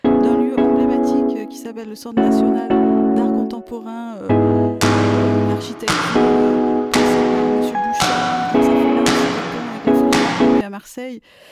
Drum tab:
CC |--------|--------|--------|--------|
CP |--------|--------|--x---x-|--x---x-|
SD |--------|--------|--o---o-|--o---o-|

CC |x-------|
CP |--x---x-|
SD |--o---o-|